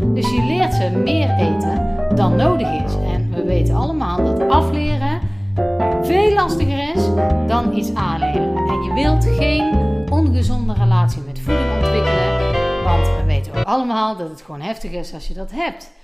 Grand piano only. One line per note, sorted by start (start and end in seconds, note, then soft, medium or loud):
0.01 0.93 G3 soft
0.01 1.37 A3 medium
0.01 0.93 B3 soft
0.24 0.37 B5 medium
0.38 0.59 A5 medium
0.60 0.72 F#5 medium
0.72 0.94 G5 medium
0.94 1.06 G3 soft
0.94 1.06 B3 soft
0.94 1.06 C4 medium
0.94 1.07 B4 medium
1.08 1.29 E5 medium
1.29 1.41 G5 medium
1.40 1.95 G3 medium
1.40 1.95 G#3 soft
1.40 1.96 D#4 medium
1.40 1.63 G#5 medium
1.63 1.76 G5 medium
1.77 1.98 F5 medium
1.99 2.11 D#5 medium
2.10 2.76 G#3 medium
2.10 2.77 B3 soft
2.10 2.77 D4 medium
2.10 2.33 D5 medium
2.32 2.45 C5 medium
2.46 2.67 E5 medium
2.63 2.65 F#5 medium
2.67 3.00 G5 medium
3.36 3.81 F3 soft
3.36 3.82 G3 soft
3.36 3.82 D4 medium
4.17 4.72 G3 soft
4.17 4.72 B3 soft
4.17 4.72 C#4 medium
4.17 4.40 E4 medium
4.17 4.40 A4 medium
4.17 4.39 C#5 medium
4.17 4.39 E5 medium
4.40 4.73 G4 medium
4.40 4.73 C#5 medium
4.40 4.73 E5 medium
4.40 4.73 G5 medium
5.58 5.78 F4 medium
5.58 5.79 C5 medium
5.58 5.79 D5 medium
5.58 5.79 F5 medium
5.79 6.24 F3 medium
5.79 6.24 C4 medium
5.79 6.25 F4 medium
5.79 6.12 A4 medium
5.79 6.12 E5 medium
5.79 6.12 F5 medium
5.79 6.12 A5 medium
6.48 6.60 F3 soft
6.48 6.60 C4 soft
6.48 6.60 E4 medium
6.95 7.61 G3 medium
6.95 7.62 G#3 soft
6.95 7.62 D#4 medium
6.95 7.18 F4 medium
6.95 7.18 G#4 medium
6.95 7.16 C5 medium
6.95 7.18 F5 medium
7.17 7.50 G4 medium
7.17 7.50 C5 medium
7.17 7.50 D#5 medium
7.17 7.50 G5 medium
7.64 7.91 G#3 medium
7.64 7.91 A#3 soft
7.64 7.91 D4 medium
8.22 8.34 F#5 loud
8.33 9.68 F3 soft
8.33 9.69 G3 medium
8.33 9.69 C4 medium
8.33 8.56 G5 medium
8.56 8.69 A#5 medium
8.70 8.91 C6 loud
8.91 9.03 A5 medium
9.04 9.25 G5 medium
9.26 9.38 A#4 medium
9.39 9.60 D#5 medium
9.59 10.04 G#5 loud
9.71 9.98 D3 medium
9.71 9.98 G#3 soft
9.71 9.98 C4 medium